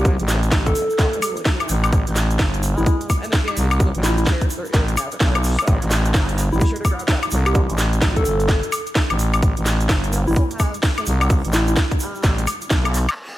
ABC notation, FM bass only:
X:1
M:4/4
L:1/16
Q:"Swing 16ths" 1/4=128
K:Am
V:1 name="FM bass" clef=bass
C,, A,,,3 A,,,2 z8 A,,,2 | A,,, A,,,3 G,,,3 A,,, z6 C,,2- | C,, A,,,3 z4 A,,,2 z2 B,,,3 z | A,,, A,,,3 G,,,3 A,,, z6 C,,2- |
C,, A,,,3 A,,, C,, G,,,3 z4 A,,,3 | A,,, A,,,3 G,,,3 A,,, z6 C,,2- | C,, A,,,3 z4 A,,,2 z2 B,,,3 z |]